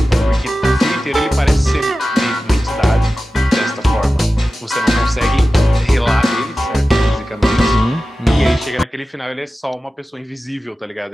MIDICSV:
0, 0, Header, 1, 6, 480
1, 0, Start_track
1, 0, Tempo, 679502
1, 83, Time_signature, 4, 2, 24, 8
1, 6237, End_track
2, 0, Start_track
2, 0, Title_t, "Clean electric guitar"
2, 0, Program_c, 0, 27
2, 78, Note_on_c, 0, 61, 81
2, 86, Note_on_c, 0, 67, 83
2, 91, Note_on_c, 0, 71, 91
2, 227, Note_off_c, 0, 61, 0
2, 231, Note_off_c, 0, 67, 0
2, 234, Note_off_c, 0, 71, 0
2, 445, Note_on_c, 0, 71, 57
2, 454, Note_on_c, 0, 67, 54
2, 456, Note_on_c, 0, 61, 45
2, 549, Note_off_c, 0, 71, 0
2, 551, Note_off_c, 0, 61, 0
2, 554, Note_off_c, 0, 67, 0
2, 559, Note_on_c, 0, 61, 74
2, 566, Note_on_c, 0, 67, 80
2, 573, Note_on_c, 0, 71, 95
2, 678, Note_off_c, 0, 71, 0
2, 689, Note_off_c, 0, 67, 0
2, 705, Note_off_c, 0, 61, 0
2, 797, Note_on_c, 0, 61, 60
2, 807, Note_on_c, 0, 67, 65
2, 812, Note_on_c, 0, 71, 58
2, 914, Note_off_c, 0, 61, 0
2, 918, Note_off_c, 0, 71, 0
2, 920, Note_off_c, 0, 67, 0
2, 1411, Note_on_c, 0, 71, 71
2, 1415, Note_on_c, 0, 67, 63
2, 1424, Note_on_c, 0, 61, 56
2, 1515, Note_off_c, 0, 61, 0
2, 1521, Note_off_c, 0, 67, 0
2, 1523, Note_on_c, 0, 61, 79
2, 1528, Note_off_c, 0, 71, 0
2, 1529, Note_on_c, 0, 67, 79
2, 1536, Note_on_c, 0, 71, 97
2, 1667, Note_off_c, 0, 61, 0
2, 1670, Note_off_c, 0, 67, 0
2, 1673, Note_off_c, 0, 71, 0
2, 1885, Note_on_c, 0, 71, 72
2, 1893, Note_on_c, 0, 67, 69
2, 1901, Note_on_c, 0, 61, 55
2, 1987, Note_off_c, 0, 61, 0
2, 1989, Note_off_c, 0, 71, 0
2, 1992, Note_off_c, 0, 67, 0
2, 1995, Note_on_c, 0, 61, 86
2, 2005, Note_on_c, 0, 67, 72
2, 2011, Note_on_c, 0, 71, 84
2, 2143, Note_off_c, 0, 61, 0
2, 2147, Note_off_c, 0, 67, 0
2, 2150, Note_off_c, 0, 71, 0
2, 2366, Note_on_c, 0, 71, 67
2, 2374, Note_on_c, 0, 67, 56
2, 2381, Note_on_c, 0, 61, 52
2, 2469, Note_off_c, 0, 71, 0
2, 2473, Note_off_c, 0, 67, 0
2, 2474, Note_off_c, 0, 61, 0
2, 2482, Note_on_c, 0, 61, 80
2, 2487, Note_on_c, 0, 67, 82
2, 2493, Note_on_c, 0, 71, 86
2, 2599, Note_off_c, 0, 71, 0
2, 2609, Note_off_c, 0, 67, 0
2, 2626, Note_off_c, 0, 61, 0
2, 2717, Note_on_c, 0, 61, 57
2, 2724, Note_on_c, 0, 67, 65
2, 2728, Note_on_c, 0, 71, 71
2, 2834, Note_off_c, 0, 61, 0
2, 2837, Note_off_c, 0, 67, 0
2, 2839, Note_off_c, 0, 71, 0
2, 3324, Note_on_c, 0, 71, 78
2, 3333, Note_on_c, 0, 67, 65
2, 3337, Note_on_c, 0, 61, 67
2, 3429, Note_off_c, 0, 61, 0
2, 3434, Note_off_c, 0, 67, 0
2, 3437, Note_on_c, 0, 61, 86
2, 3442, Note_on_c, 0, 67, 79
2, 3447, Note_off_c, 0, 71, 0
2, 3450, Note_on_c, 0, 73, 94
2, 3563, Note_off_c, 0, 73, 0
2, 3568, Note_off_c, 0, 67, 0
2, 3585, Note_off_c, 0, 61, 0
2, 3677, Note_on_c, 0, 61, 61
2, 3685, Note_on_c, 0, 67, 65
2, 3689, Note_on_c, 0, 73, 66
2, 3793, Note_off_c, 0, 61, 0
2, 3797, Note_off_c, 0, 67, 0
2, 3799, Note_off_c, 0, 73, 0
2, 3912, Note_on_c, 0, 61, 84
2, 3920, Note_on_c, 0, 67, 90
2, 3924, Note_on_c, 0, 71, 109
2, 4061, Note_off_c, 0, 61, 0
2, 4065, Note_off_c, 0, 67, 0
2, 4067, Note_off_c, 0, 71, 0
2, 4279, Note_on_c, 0, 71, 60
2, 4286, Note_on_c, 0, 67, 56
2, 4291, Note_on_c, 0, 61, 52
2, 4385, Note_off_c, 0, 71, 0
2, 4388, Note_off_c, 0, 61, 0
2, 4389, Note_off_c, 0, 67, 0
2, 4397, Note_on_c, 0, 61, 76
2, 4403, Note_on_c, 0, 67, 82
2, 4410, Note_on_c, 0, 71, 87
2, 4517, Note_off_c, 0, 71, 0
2, 4525, Note_off_c, 0, 67, 0
2, 4543, Note_off_c, 0, 61, 0
2, 4640, Note_on_c, 0, 61, 65
2, 4645, Note_on_c, 0, 67, 63
2, 4650, Note_on_c, 0, 71, 72
2, 4755, Note_off_c, 0, 61, 0
2, 4758, Note_off_c, 0, 67, 0
2, 4760, Note_off_c, 0, 71, 0
2, 4877, Note_on_c, 0, 61, 96
2, 4885, Note_on_c, 0, 67, 98
2, 4889, Note_on_c, 0, 71, 98
2, 5045, Note_off_c, 0, 61, 0
2, 5049, Note_off_c, 0, 67, 0
2, 5051, Note_off_c, 0, 71, 0
2, 5252, Note_on_c, 0, 71, 88
2, 5258, Note_on_c, 0, 67, 85
2, 5266, Note_on_c, 0, 61, 91
2, 5347, Note_off_c, 0, 71, 0
2, 5349, Note_off_c, 0, 61, 0
2, 5350, Note_off_c, 0, 67, 0
2, 5358, Note_on_c, 0, 61, 89
2, 5363, Note_on_c, 0, 67, 88
2, 5367, Note_on_c, 0, 71, 90
2, 5525, Note_off_c, 0, 61, 0
2, 5528, Note_off_c, 0, 67, 0
2, 5531, Note_off_c, 0, 71, 0
2, 5839, Note_on_c, 0, 64, 68
2, 5848, Note_on_c, 0, 66, 90
2, 5854, Note_on_c, 0, 72, 79
2, 5988, Note_off_c, 0, 64, 0
2, 5992, Note_off_c, 0, 66, 0
2, 5995, Note_off_c, 0, 72, 0
2, 6210, Note_on_c, 0, 72, 61
2, 6214, Note_on_c, 0, 66, 57
2, 6237, Note_off_c, 0, 66, 0
2, 6237, Note_off_c, 0, 72, 0
2, 6237, End_track
3, 0, Start_track
3, 0, Title_t, "Tenor saxophone"
3, 0, Program_c, 1, 66
3, 333, Note_on_c, 1, 67, 84
3, 430, Note_off_c, 1, 67, 0
3, 454, Note_on_c, 1, 67, 82
3, 521, Note_off_c, 1, 67, 0
3, 809, Note_on_c, 1, 69, 92
3, 883, Note_off_c, 1, 69, 0
3, 1167, Note_on_c, 1, 67, 84
3, 1258, Note_off_c, 1, 67, 0
3, 1286, Note_on_c, 1, 67, 94
3, 1386, Note_off_c, 1, 67, 0
3, 4877, Note_on_c, 1, 67, 103
3, 5003, Note_off_c, 1, 67, 0
3, 5249, Note_on_c, 1, 67, 87
3, 5321, Note_off_c, 1, 67, 0
3, 5365, Note_on_c, 1, 67, 98
3, 5488, Note_off_c, 1, 67, 0
3, 5970, Note_on_c, 1, 64, 85
3, 6038, Note_off_c, 1, 64, 0
3, 6213, Note_on_c, 1, 62, 76
3, 6237, Note_off_c, 1, 62, 0
3, 6237, End_track
4, 0, Start_track
4, 0, Title_t, "FM bass"
4, 0, Program_c, 2, 39
4, 84, Note_on_c, 2, 33, 113
4, 287, Note_off_c, 2, 33, 0
4, 447, Note_on_c, 2, 36, 99
4, 544, Note_off_c, 2, 36, 0
4, 802, Note_on_c, 2, 37, 53
4, 853, Note_off_c, 2, 37, 0
4, 928, Note_on_c, 2, 37, 77
4, 1024, Note_off_c, 2, 37, 0
4, 1043, Note_on_c, 2, 37, 99
4, 1246, Note_off_c, 2, 37, 0
4, 2003, Note_on_c, 2, 33, 121
4, 2206, Note_off_c, 2, 33, 0
4, 2370, Note_on_c, 2, 36, 84
4, 2465, Note_off_c, 2, 36, 0
4, 2719, Note_on_c, 2, 37, 53
4, 2770, Note_off_c, 2, 37, 0
4, 2852, Note_on_c, 2, 37, 85
4, 2946, Note_off_c, 2, 37, 0
4, 2961, Note_on_c, 2, 33, 102
4, 3164, Note_off_c, 2, 33, 0
4, 3444, Note_on_c, 2, 33, 86
4, 3646, Note_off_c, 2, 33, 0
4, 3681, Note_on_c, 2, 31, 76
4, 3789, Note_off_c, 2, 31, 0
4, 3919, Note_on_c, 2, 33, 111
4, 4124, Note_off_c, 2, 33, 0
4, 4287, Note_on_c, 2, 36, 94
4, 4383, Note_off_c, 2, 36, 0
4, 4643, Note_on_c, 2, 37, 49
4, 4694, Note_off_c, 2, 37, 0
4, 4765, Note_on_c, 2, 37, 90
4, 4862, Note_off_c, 2, 37, 0
4, 4879, Note_on_c, 2, 33, 100
4, 5046, Note_off_c, 2, 33, 0
4, 5245, Note_on_c, 2, 33, 104
4, 5343, Note_off_c, 2, 33, 0
4, 5359, Note_on_c, 2, 33, 92
4, 5526, Note_off_c, 2, 33, 0
4, 5841, Note_on_c, 2, 38, 113
4, 6046, Note_off_c, 2, 38, 0
4, 6207, Note_on_c, 2, 40, 90
4, 6237, Note_off_c, 2, 40, 0
4, 6237, End_track
5, 0, Start_track
5, 0, Title_t, "Muted clean electric guitar strokes"
5, 322, Note_on_c, 9, 29, 36
5, 393, Note_off_c, 9, 29, 0
5, 687, Note_on_c, 9, 29, 46
5, 758, Note_off_c, 9, 29, 0
5, 927, Note_on_c, 9, 29, 43
5, 998, Note_off_c, 9, 29, 0
5, 1045, Note_on_c, 9, 29, 42
5, 1116, Note_off_c, 9, 29, 0
5, 1171, Note_on_c, 9, 29, 45
5, 1242, Note_off_c, 9, 29, 0
5, 1763, Note_on_c, 9, 29, 46
5, 1834, Note_off_c, 9, 29, 0
5, 2236, Note_on_c, 9, 29, 42
5, 2307, Note_off_c, 9, 29, 0
5, 2607, Note_on_c, 9, 29, 46
5, 2678, Note_off_c, 9, 29, 0
5, 2847, Note_on_c, 9, 29, 44
5, 2917, Note_off_c, 9, 29, 0
5, 2959, Note_on_c, 9, 29, 41
5, 3030, Note_off_c, 9, 29, 0
5, 3086, Note_on_c, 9, 29, 45
5, 3157, Note_off_c, 9, 29, 0
5, 3566, Note_on_c, 9, 29, 44
5, 3637, Note_off_c, 9, 29, 0
5, 3806, Note_on_c, 9, 29, 43
5, 3876, Note_off_c, 9, 29, 0
5, 4160, Note_on_c, 9, 29, 43
5, 4231, Note_off_c, 9, 29, 0
5, 4526, Note_on_c, 9, 29, 51
5, 4596, Note_off_c, 9, 29, 0
5, 4771, Note_on_c, 9, 29, 40
5, 4842, Note_off_c, 9, 29, 0
5, 6085, Note_on_c, 9, 29, 33
5, 6155, Note_off_c, 9, 29, 0
5, 6237, End_track
6, 0, Start_track
6, 0, Title_t, "Drums"
6, 86, Note_on_c, 9, 36, 123
6, 88, Note_on_c, 9, 42, 100
6, 156, Note_off_c, 9, 36, 0
6, 158, Note_off_c, 9, 42, 0
6, 224, Note_on_c, 9, 38, 34
6, 294, Note_off_c, 9, 38, 0
6, 326, Note_on_c, 9, 42, 68
6, 396, Note_off_c, 9, 42, 0
6, 455, Note_on_c, 9, 42, 53
6, 526, Note_off_c, 9, 42, 0
6, 565, Note_on_c, 9, 42, 86
6, 573, Note_on_c, 9, 38, 105
6, 636, Note_off_c, 9, 42, 0
6, 644, Note_off_c, 9, 38, 0
6, 802, Note_on_c, 9, 42, 63
6, 872, Note_off_c, 9, 42, 0
6, 928, Note_on_c, 9, 42, 65
6, 999, Note_off_c, 9, 42, 0
6, 1043, Note_on_c, 9, 36, 97
6, 1043, Note_on_c, 9, 42, 105
6, 1113, Note_off_c, 9, 36, 0
6, 1114, Note_off_c, 9, 42, 0
6, 1168, Note_on_c, 9, 42, 32
6, 1171, Note_on_c, 9, 38, 34
6, 1239, Note_off_c, 9, 42, 0
6, 1242, Note_off_c, 9, 38, 0
6, 1286, Note_on_c, 9, 42, 66
6, 1356, Note_off_c, 9, 42, 0
6, 1416, Note_on_c, 9, 42, 59
6, 1487, Note_off_c, 9, 42, 0
6, 1524, Note_on_c, 9, 42, 94
6, 1531, Note_on_c, 9, 38, 101
6, 1595, Note_off_c, 9, 42, 0
6, 1602, Note_off_c, 9, 38, 0
6, 1653, Note_on_c, 9, 42, 37
6, 1724, Note_off_c, 9, 42, 0
6, 1762, Note_on_c, 9, 36, 90
6, 1762, Note_on_c, 9, 42, 69
6, 1772, Note_on_c, 9, 38, 37
6, 1833, Note_off_c, 9, 36, 0
6, 1833, Note_off_c, 9, 42, 0
6, 1843, Note_off_c, 9, 38, 0
6, 1894, Note_on_c, 9, 42, 55
6, 1964, Note_off_c, 9, 42, 0
6, 2002, Note_on_c, 9, 36, 123
6, 2002, Note_on_c, 9, 42, 89
6, 2073, Note_off_c, 9, 36, 0
6, 2073, Note_off_c, 9, 42, 0
6, 2129, Note_on_c, 9, 42, 35
6, 2137, Note_on_c, 9, 38, 33
6, 2200, Note_off_c, 9, 42, 0
6, 2208, Note_off_c, 9, 38, 0
6, 2240, Note_on_c, 9, 42, 74
6, 2311, Note_off_c, 9, 42, 0
6, 2370, Note_on_c, 9, 42, 55
6, 2441, Note_off_c, 9, 42, 0
6, 2480, Note_on_c, 9, 42, 82
6, 2488, Note_on_c, 9, 38, 108
6, 2551, Note_off_c, 9, 42, 0
6, 2558, Note_off_c, 9, 38, 0
6, 2605, Note_on_c, 9, 42, 34
6, 2675, Note_off_c, 9, 42, 0
6, 2713, Note_on_c, 9, 42, 63
6, 2718, Note_on_c, 9, 36, 93
6, 2784, Note_off_c, 9, 42, 0
6, 2789, Note_off_c, 9, 36, 0
6, 2844, Note_on_c, 9, 42, 60
6, 2915, Note_off_c, 9, 42, 0
6, 2959, Note_on_c, 9, 42, 106
6, 3030, Note_off_c, 9, 42, 0
6, 3087, Note_on_c, 9, 38, 32
6, 3158, Note_off_c, 9, 38, 0
6, 3200, Note_on_c, 9, 42, 64
6, 3271, Note_off_c, 9, 42, 0
6, 3329, Note_on_c, 9, 42, 54
6, 3399, Note_off_c, 9, 42, 0
6, 3438, Note_on_c, 9, 42, 95
6, 3446, Note_on_c, 9, 38, 112
6, 3509, Note_off_c, 9, 42, 0
6, 3516, Note_off_c, 9, 38, 0
6, 3566, Note_on_c, 9, 42, 34
6, 3637, Note_off_c, 9, 42, 0
6, 3679, Note_on_c, 9, 42, 64
6, 3689, Note_on_c, 9, 38, 36
6, 3749, Note_off_c, 9, 42, 0
6, 3759, Note_off_c, 9, 38, 0
6, 3804, Note_on_c, 9, 36, 99
6, 3805, Note_on_c, 9, 42, 53
6, 3875, Note_off_c, 9, 36, 0
6, 3876, Note_off_c, 9, 42, 0
6, 3917, Note_on_c, 9, 36, 112
6, 3917, Note_on_c, 9, 42, 101
6, 3987, Note_off_c, 9, 42, 0
6, 3988, Note_off_c, 9, 36, 0
6, 4045, Note_on_c, 9, 42, 34
6, 4053, Note_on_c, 9, 38, 33
6, 4116, Note_off_c, 9, 42, 0
6, 4124, Note_off_c, 9, 38, 0
6, 4160, Note_on_c, 9, 36, 88
6, 4160, Note_on_c, 9, 42, 76
6, 4230, Note_off_c, 9, 36, 0
6, 4231, Note_off_c, 9, 42, 0
6, 4290, Note_on_c, 9, 42, 52
6, 4361, Note_off_c, 9, 42, 0
6, 4398, Note_on_c, 9, 42, 86
6, 4406, Note_on_c, 9, 38, 105
6, 4468, Note_off_c, 9, 42, 0
6, 4476, Note_off_c, 9, 38, 0
6, 4528, Note_on_c, 9, 42, 34
6, 4599, Note_off_c, 9, 42, 0
6, 4640, Note_on_c, 9, 42, 60
6, 4711, Note_off_c, 9, 42, 0
6, 4764, Note_on_c, 9, 42, 66
6, 4835, Note_off_c, 9, 42, 0
6, 4878, Note_on_c, 9, 36, 121
6, 4878, Note_on_c, 9, 49, 88
6, 4884, Note_on_c, 9, 38, 107
6, 4948, Note_off_c, 9, 36, 0
6, 4949, Note_off_c, 9, 49, 0
6, 4955, Note_off_c, 9, 38, 0
6, 5246, Note_on_c, 9, 36, 104
6, 5253, Note_on_c, 9, 38, 110
6, 5316, Note_off_c, 9, 36, 0
6, 5324, Note_off_c, 9, 38, 0
6, 5359, Note_on_c, 9, 36, 99
6, 5360, Note_on_c, 9, 49, 86
6, 5366, Note_on_c, 9, 38, 106
6, 5429, Note_off_c, 9, 36, 0
6, 5431, Note_off_c, 9, 49, 0
6, 5436, Note_off_c, 9, 38, 0
6, 5839, Note_on_c, 9, 49, 98
6, 5840, Note_on_c, 9, 36, 100
6, 5909, Note_off_c, 9, 49, 0
6, 5911, Note_off_c, 9, 36, 0
6, 5975, Note_on_c, 9, 38, 32
6, 6046, Note_off_c, 9, 38, 0
6, 6083, Note_on_c, 9, 42, 70
6, 6153, Note_off_c, 9, 42, 0
6, 6210, Note_on_c, 9, 42, 50
6, 6237, Note_off_c, 9, 42, 0
6, 6237, End_track
0, 0, End_of_file